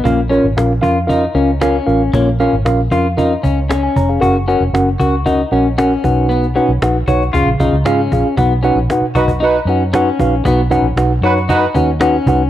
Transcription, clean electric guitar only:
\new Staff \with { instrumentName = "Clean electric guitar" } { \time 4/4 \key b \lydian \tempo 4 = 115 ais8 cis'8 r8 eis'8 dis'8 cis'8 cis'4 | ais8 cis'8 r8 eis'8 dis'8 cis'8 cis'4 | fis'8 cis'8 r8 fis'8 dis'8 cis'8 cis'4 | b8 cis'8 r8 fis'8 eis'8 dis'8 cis'4 |
b8 cis'8 r8 fis'8 dis'8 cis'8 cis'4 | b8 cis'8 r8 fis'8 dis'8 cis'8 cis'4 | }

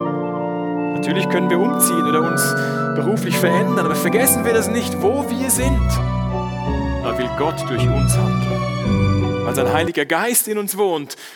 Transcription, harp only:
\new Staff \with { instrumentName = "Harp" } { \time 3/4 \key bes \major \tempo 4 = 164 << { <d bes d' f' d''>2. | \key b \minor <d fis fis' b'>2. | <cis ais e' ais'>2. | <d fis fis' b'>2 <e, g e' c''>4 |
<fis, b d' d''>2 <fis, ais fis' cis''>4~ | <fis, ais fis' cis''>2.~ | <fis, ais fis' cis''>2.~ | <fis, ais fis' cis''>2. |
r2. | } \\ { r2. | r2. | r2. | r2. |
r2. | b,8 fis8 fis'8 b8 cis'8 b8 | cis8 cis'8 fis'8 e'8 fis'8 e'8 | b,8 fis8 fis'8 d'8 e'8 d'8 |
g,8 d8 fis'8 d'8 e'8 d'8 | } >> }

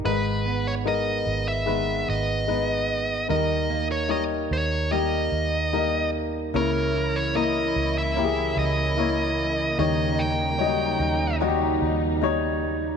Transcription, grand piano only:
<<
  \new Staff \with { instrumentName = "Grand piano" } { \time 4/4 \key gis \minor \tempo 4 = 74 <gis dis' ais' b'>4 <gis dis' ais'>4 <dis gis b'>4 <gis dis' b'>4 | <g dis' ais'>4 <g dis' cis''>4 <g dis' g'>4 <g dis' ais'>4 | <ais e' cis''>4 <ais e' ais'>4 <ais e' g' gis'>4 <ais e' cis''>4 | <g dis' cis''>4 <fis g dis' dis''>4 <g dis' fis' g'>4 <g dis' cis''>4 | }
  \new Staff \with { instrumentName = "Grand piano" } { \clef bass \time 4/4 \key gis \minor gis,4. r2 r8 | dis4. r2 r8 | cis4. r2 r8 | dis4. r2 r8 | }
>>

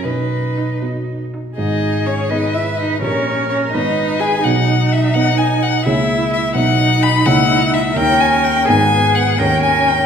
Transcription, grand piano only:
\new Staff \with { instrumentName = "Grand piano" } { \time 6/8 \key b \major \tempo 4. = 84 b,,4. <b fis' dis''>4. | \key gis \minor <gis,, gis,>4. <b gis' dis''>4. | <bes,, bes, bes g' bes'>4. <gis,, gis, b dis' dis''>4. | <b,, b,>4. <b dis' dis''>4. |
<cis, cis ais e' cis''>4. <b,, b, b dis' dis''>4. | <cis, cis ais e' cis''>4. <dis, dis ais dis' cis''>4. | <gis,, gis, b dis' b'>4. <dis, dis cis' dis' ais'>4. | }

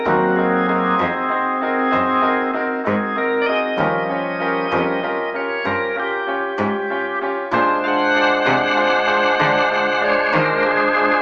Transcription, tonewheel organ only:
<<
  \new Staff \with { instrumentName = "Tonewheel organ" } { \time 12/8 \key aes \major \tempo 4. = 64 ges'8 aes'8 <c' aes'>2. r8 aes'8 bes'8 <d'' ees''>8~ | <d'' ees''>2~ <d'' ees''>8 des''8 bes'8 g'2 r8 | r8 <f'' ges''>2. ges''8 des''8 bes'8 aes'4 | }
  \new Staff \with { instrumentName = "Tonewheel organ" } { \time 12/8 \key aes \major <ges bes c'>4. r1 r8 | <f g des'>4. <f g des'>8 r1 | <aes d' c''>1. | }
>>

